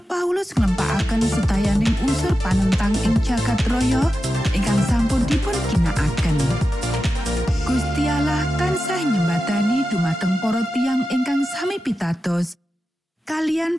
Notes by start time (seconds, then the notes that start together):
0.57 D4 D5 F5, kick, closed hi-hat
0.68 A4, closed hi-hat
0.78 D2 F4 A4, open hi-hat
0.89 A4 E5 G5, closed hi-hat
1.00 E4 A4, kick, clap, closed hi-hat
1.11 A4, closed hi-hat
1.21 D2 F4 A4, open hi-hat
1.32 D4 D5 F5, closed hi-hat, mid tom
1.43 A4 D5, kick, closed hi-hat
1.54 A4, closed hi-hat, mid tom
1.65 D2 D4 A4, kick, open hi-hat
1.75 D4, closed hi-hat, mid tom
1.86 E4 A4, kick, clap, closed hi-hat
1.97 A4, closed hi-hat
2.08 D2 D4 C5 E5, open hi-hat
2.19 D4 A4, closed hi-hat
2.29 A4, kick, closed hi-hat
2.40 A4 D5, closed hi-hat
2.51 A1 A3 A4, kick, open hi-hat
2.62 A3 A4, closed hi-hat
2.73 A4 C5, kick, clap, closed hi-hat
2.83 G3 A4, closed hi-hat
2.94 A1 A3 A4, open hi-hat
3.05 A3 A4 C5, closed hi-hat, mid tom
3.16 E4 A4, kick, closed hi-hat
3.27 C4 A4, closed hi-hat
3.37 A1 A3 A4 C5, open hi-hat
3.48 A4, closed hi-hat
3.59 A3 A4, kick, clap, closed hi-hat
3.70 A3 A4 C5, closed hi-hat
3.81 A1 A3 A4, open hi-hat
3.91 E4 A4, closed hi-hat
4.02 D3 G3 C4 E4 E5 G5, kick, closed hi-hat, shaker
4.13 C5, closed hi-hat, shaker
4.24 C2 D3 G3 C4 E4 C5, open hi-hat, shaker
4.35 G4 C5 A5, closed hi-hat, shaker
4.45 D3 G3 C4 D4 E4 C5, kick, clap, closed hi-hat, shaker
4.56 D3 G3 C4 E4 G4 C5, closed hi-hat, shaker
4.67 C2 E4 C5, open hi-hat, shaker
4.78 D3 G3 C4 E4 E5 G5, closed hi-hat, mid tom, shaker
4.88 D3 G3 C4 E4 C5, kick, closed hi-hat, shaker
4.99 G4 C5, closed hi-hat, mid tom, shaker
5.10 C2 D3 G3 C4 E4 C5, kick, open hi-hat, shaker
5.21 C4, closed hi-hat, mid tom, shaker
5.31 D3 G3 C4 D4 E4 C5, kick, clap, closed hi-hat, shaker
5.42 D3 G3 C4 E4 G4 C5, closed hi-hat, shaker
5.53 C2 C4 D5 F5, open hi-hat, shaker
5.64 D3 G3 C4 E4 A#4, closed hi-hat, shaker
5.75 D3 G3 A#3 F4 A#4, kick, closed hi-hat, shaker
5.86 D5 F5, closed hi-hat, shaker
5.96 A#1 D3 G3 A#3 F4 A#4, kick, open hi-hat, shaker
6.07 A#3 A#4, closed hi-hat, shaker
6.18 D3 G3 A#3 F4 A#4 D5, kick, clap, closed hi-hat, shaker
6.28 D3 G3 A3 A#3 F4 A#4, closed hi-hat, shaker
6.39 A#1 A#3 A#4, open hi-hat, shaker
6.50 D3 G3 A#3 F4 D5 F5, closed hi-hat, mid tom, shaker
6.61 D3 G3 A#3 F4 A#4, kick, closed hi-hat, shaker
6.72 D4 A#4, closed hi-hat, shaker
6.82 A#1 D3 G3 A#3 F4 D5 F5, open hi-hat, shaker
6.93 A#4, clap, closed hi-hat, shaker
7.04 D3 G3 A#3 F4 A#4, kick, clap, closed hi-hat, shaker
7.15 D3 G3 A#3 C4 F4 A#4 G5, closed hi-hat, shaker
7.26 A#1 A#3 A#4, open hi-hat, shaker
7.36 D3 G3 A#3 F4 A#4, closed hi-hat, shaker
7.47 D2 D3 A3 C4 D4 F4 F5, kick, crash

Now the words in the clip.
Paulus nglempakaken setayaning unsur panentang ing jagat raya ingkang sampun dipun ginakaken. Gusti Allah tansah nyembadani dumateng para tiang ingkang sami pitados. Kalian